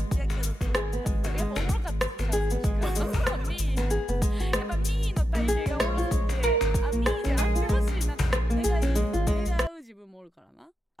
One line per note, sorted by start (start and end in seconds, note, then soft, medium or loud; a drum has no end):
0.11 0.50 G#1 loud
0.11 kick loud
0.11 cabasa soft
0.30 cajon slap medium
0.30 cabasa soft
0.43 cabasa medium
0.61 0.98 G#1 medium
0.61 0.74 B3 medium
0.61 kick medium
0.61 cajon slap medium
0.61 cabasa soft
0.75 0.92 G#4 medium
0.75 cross-stick loud
0.75 cabasa soft
0.93 1.06 B3 medium
0.93 cabasa soft
1.06 1.45 G#1 medium
1.06 1.23 G#3 medium
1.06 kick loud
1.06 cabasa medium
1.24 1.37 F#4 medium
1.24 cajon slap medium
1.24 cabasa soft
1.38 1.55 G#3 medium
1.38 cabasa soft
1.56 1.74 F#1 medium
1.56 cajon slap medium
1.56 cabasa soft
1.69 kick loud
1.69 cabasa medium
1.87 2.06 G#1 medium
1.87 cabasa soft
2.01 cross-stick loud
2.01 cabasa soft
2.19 2.56 G#1 medium
2.19 2.32 B3 medium
2.19 cajon slap medium
2.19 cabasa soft
2.32 2.50 G#4 loud
2.32 cabasa medium
2.50 2.64 B3 medium
2.50 cabasa soft
2.64 3.03 G#1 loud
2.64 2.82 G#3 medium
2.64 kick loud
2.64 cabasa soft
2.82 2.96 F#4 medium
2.82 cajon slap medium
2.82 cabasa soft
2.96 3.13 G#3 medium
2.96 cabasa medium
3.13 3.51 G#1 medium
3.13 kick medium
3.13 cajon bass medium
3.13 cajon slap soft
3.13 cabasa soft
3.27 cross-stick medium
3.27 cabasa soft
3.45 cabasa soft
3.59 3.98 G#1 medium
3.59 cabasa medium
3.77 3.89 B3 medium
3.77 cajon slap medium
3.77 cabasa soft
3.90 4.08 G#4 medium
3.90 cabasa soft
4.08 4.27 F#1 medium
4.08 4.22 B3 medium
4.08 cabasa soft
4.22 4.39 G#3 medium
4.22 kick loud
4.22 cabasa medium
4.40 4.58 G#1 medium
4.40 4.53 F#4 medium
4.40 cabasa soft
4.53 4.71 G#3 medium
4.53 cross-stick loud
4.53 cabasa soft
4.72 5.09 G#1 medium
4.72 cabasa soft
4.85 cabasa medium
5.03 cabasa soft
5.17 5.56 A#1 loud
5.17 kick loud
5.17 cabasa soft
5.35 5.47 A#3 medium
5.35 cajon slap medium
5.35 cabasa soft
5.48 5.65 G#4 medium
5.48 cabasa medium
5.66 6.04 A#1 medium
5.66 5.79 C#4 medium
5.66 kick medium
5.66 cajon slap medium
5.66 cabasa soft
5.79 5.97 G#3 medium
5.79 6.39 C#5 loud
5.79 cross-stick medium
5.79 cabasa soft
5.97 6.11 F4 medium
5.97 cabasa soft
6.11 6.51 A#1 medium
6.11 6.28 G#3 medium
6.11 kick loud
6.11 cabasa medium
6.29 cajon slap medium
6.29 cabasa soft
6.43 7.38 A#4 medium
6.43 cabasa soft
6.61 6.80 G#1 medium
6.61 cajon slap medium
6.61 cabasa soft
6.74 kick loud
6.74 cabasa medium
6.92 7.11 A#1 medium
6.92 7.05 A#3 medium
6.92 cabasa soft
7.06 7.23 G#4 medium
7.06 cross-stick medium
7.06 cabasa soft
7.24 7.62 A#1 medium
7.24 7.37 C#4 medium
7.24 cajon slap medium
7.24 cabasa soft
7.37 7.55 G#3 loud
7.37 9.67 G#4 medium
7.37 cabasa medium
7.55 7.69 F4 medium
7.55 cabasa soft
7.69 8.08 A#1 medium
7.69 7.86 G#3 loud
7.69 kick loud
7.69 cabasa soft
7.87 cajon slap medium
7.87 cabasa soft
8.01 cabasa medium
8.19 8.56 A#1 medium
8.19 cajon bass medium
8.19 cajon slap medium
8.19 cabasa soft
8.33 cross-stick medium
8.33 cabasa soft
8.50 8.63 A#3 medium
8.50 cabasa soft
8.64 9.03 A#1 medium
8.64 8.81 G#4 medium
8.64 cabasa medium
8.82 8.95 C#4 medium
8.82 cajon slap medium
8.82 cabasa soft
8.95 9.13 G#3 medium
8.95 cabasa soft
9.13 9.32 G#1 medium
9.13 9.27 F4 medium
9.13 cabasa soft
9.27 9.45 G#3 loud
9.27 kick loud
9.27 cabasa medium
9.45 9.64 A#1 medium
9.45 cabasa soft
9.59 cross-stick medium
9.59 cabasa soft